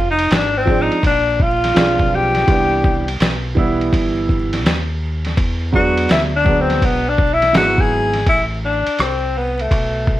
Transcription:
Already playing: fingered electric bass F1
0.10 tenor saxophone D#4
0.19 ride
0.31 fingered electric bass G#1, tenor saxophone D4, snare, hi-hat pedal, ride
0.58 tenor saxophone C4
0.65 upright piano F3 G#3 C4 D4, kick
0.82 tenor saxophone D#4
0.91 muted fingered electric bass stroke, ride
1.03 fingered electric bass A#1, tenor saxophone D4, kick, ride
1.40 tenor saxophone F4, kick
1.64 snare, ride
1.74 fingered electric bass B1, upright piano F3 G#3 C4 D4, snare, hi-hat pedal, ride
1.99 kick
2.15 tenor saxophone G4
2.35 snare, ride
2.46 fingered electric bass C2, upright piano E3 G3 B3 D4, kick, ride
2.84 kick
3.08 ride
3.20 fingered electric bass B1, snare, hi-hat pedal, ride
3.55 upright piano E3 G3 B3 E4, kick
3.81 ride
3.93 fingered electric bass G1, kick, ride
4.29 kick
4.53 snare, ride
4.66 fingered electric bass D#2, snare, hi-hat pedal, ride
5.25 snare, ride
5.37 fingered electric bass E2, kick, ride
5.72 upright piano F#3 G#3 B3 D4, tenor saxophone F#4, kick
5.98 ride
6.09 fingered electric bass D2, tenor saxophone E4, snare, hi-hat pedal, ride
6.36 tenor saxophone D4
6.44 upright piano F#3 G#3 B3 D4, kick
6.61 tenor saxophone C4
6.70 snare, ride
6.82 fingered electric bass B1, tenor saxophone B3, kick, ride
7.09 tenor saxophone D4
7.18 kick
7.33 tenor saxophone E4
7.42 snare, ride
7.53 fingered electric bass G#1, upright piano F#3 G#3 B3 D#4, snare, hi-hat pedal, ride
7.57 tenor saxophone F#4
7.63 upright piano E4
7.78 tenor saxophone G#4, kick
8.13 snare, ride
8.27 fingered electric bass A1, tenor saxophone E4, kick, ride
8.65 tenor saxophone D4
8.87 ride
8.98 fingered electric bass C2, tenor saxophone C4, cross-stick, hi-hat pedal, ride
9.38 tenor saxophone B3
9.59 tenor saxophone A3, ride
9.71 fingered electric bass B1, kick, ride
10.07 kick

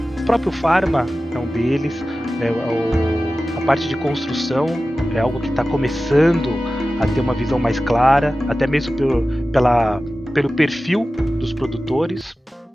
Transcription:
Already playing: upright bass C2, kalimba D4
0.17 kalimba C4
0.63 kalimba E4
0.86 upright bass E2, string section E3 B3 G4, kalimba E4, frame drum
1.32 kalimba D#4
1.55 kalimba E4, frame drum
2.01 kalimba C#4, frame drum
2.24 kalimba B3, frame drum
2.46 frame drum
2.70 kalimba E4
2.92 upright bass E2, kalimba E4, frame drum
3.38 kalimba D#4
3.61 kalimba E4, frame drum
4.07 kalimba C#4, frame drum
4.29 kalimba B3, frame drum
4.53 frame drum
4.75 kalimba E4
4.98 upright bass G#1, string section G#3 D#4 B4, kalimba D#4, frame drum
5.43 kalimba C#4
5.66 kalimba D#4, frame drum
6.11 kalimba C#4, frame drum
6.34 kalimba B3, frame drum
6.57 frame drum
6.80 kalimba E4
7.02 upright bass G#1, kalimba D#4, frame drum
7.49 kalimba C#4, frame drum
7.71 kalimba D#4
7.95 frame drum
8.17 kalimba C#4, frame drum
8.40 kalimba B3
8.65 frame drum
8.88 kalimba E4
9.10 upright bass A1, kalimba E4, frame drum
9.57 kalimba D#4, frame drum
9.80 kalimba E4
10.04 frame drum
10.27 kalimba C#4, frame drum
10.49 kalimba B3
10.73 frame drum
10.95 kalimba E4
11.18 upright bass A1, kalimba E4, frame drum
11.64 kalimba D#4, frame drum
11.87 kalimba E4
12.11 frame drum

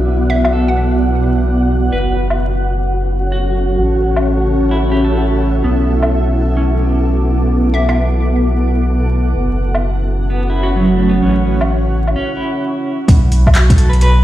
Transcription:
Already playing: sub bass B1, ambient pad B3 E4 A4 D5 F#5, synth texture F#4
0.30 synth pluck E5
0.45 synth pluck E5, low woodblock
0.53 clean electric guitar A4
0.68 synth pluck F#5
1.92 sub bass F#1, ambient pad C#4, clean electric guitar B4
2.10 ambient pad F#4
2.30 ambient pad A4 C#5, low woodblock
3.32 clean electric guitar F#4
3.78 sub bass A1
3.96 ambient pad E4
4.16 low woodblock
4.23 ambient pad E5
4.71 clean electric guitar E4
4.92 clean electric guitar G4
5.04 clean electric guitar A4
5.64 sub bass B1, clean electric guitar B3, ambient pad B3
5.89 ambient pad D6
6.03 low woodblock
6.21 ambient pad F#5
6.57 clean electric guitar C#4
7.74 synth pluck E5
7.89 synth pluck E5, low woodblock
9.36 sub bass F#1, ambient pad C#4
9.55 ambient pad F#4
9.75 low woodblock
9.95 ambient pad C#5
10.30 clean electric guitar B3
10.50 clean electric guitar E4
10.63 clean electric guitar F#4
10.76 clean electric guitar F#3
10.96 clean electric guitar A3
11.09 clean electric guitar B3
11.23 sub bass A1, clean electric guitar C#4
11.61 low woodblock
12.07 low woodblock
12.16 clean electric guitar C#4
12.37 clean electric guitar E4
13.08 sub bass B1, ambient pad B3, kick, closed hi-hat
13.32 open hi-hat
13.47 kick, low woodblock
13.52 ambient pad D5, clap, closed hi-hat
13.56 clean electric guitar F#4
13.70 kick, closed hi-hat
13.76 clean electric guitar A4, open hi-hat
13.83 ambient pad F#5
13.89 clean electric guitar B4
13.93 closed hi-hat
14.01 clean electric guitar B4, closed hi-hat

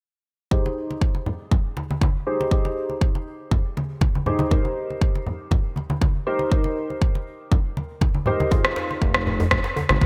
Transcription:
0.51 felt piano D#4 G4 G#4 C5, kick, low conga
0.66 muted conga
0.91 muted conga
1.01 kick
1.15 muted conga
1.26 low conga
1.51 kick, muted conga, low conga
1.77 muted conga, high conga
1.91 high conga
2.01 kick, muted conga, high conga
2.26 felt piano D#4 G4 G#4 C5
2.41 muted conga
2.51 felt piano D#4 G4 G#4 C5, kick
2.65 muted conga
2.90 muted conga
3.01 kick
3.15 muted conga
3.51 kick, muted conga, low conga
3.77 muted conga, high conga
4.01 kick, muted conga, high conga
4.15 high conga
4.26 felt piano D#4 G4 G#4 C5, low conga
4.39 muted conga, high conga
4.51 felt piano D#4 G4 A#4 C5, kick, low conga
4.65 muted conga
4.90 muted conga
5.01 kick
5.15 muted conga
5.27 low conga
5.51 kick, muted conga, low conga
5.76 muted conga, high conga
5.90 high conga
6.02 kick, muted conga, high conga
6.27 felt piano D#4 G4 A#4 C5
6.39 muted conga
6.52 felt piano D#4 G4 A#4 C5, kick
6.64 muted conga
6.90 muted conga
7.02 kick
7.15 muted conga
7.52 kick, muted conga, low conga
7.77 muted conga, high conga
8.01 kick, muted conga, high conga
8.15 high conga
8.26 felt piano D#4 G4 A#4 C5, low conga
8.40 muted conga, high conga
8.51 felt piano D#4 F4 G#4 C5, kick, djembe tone, low conga
8.65 cross-stick, muted conga
8.76 djembe slap
8.91 muted conga
9.02 analog synth bass F1, kick
9.14 cross-stick, muted conga
9.27 low conga
9.40 djembe tone, djembe bass
9.51 analog synth bass F1, kick, cross-stick, muted conga, low conga
9.64 djembe slap
9.76 muted conga, djembe tone, high conga
9.89 analog synth bass G#1, cross-stick, high conga
10.01 analog synth bass C2, kick, muted conga, high conga

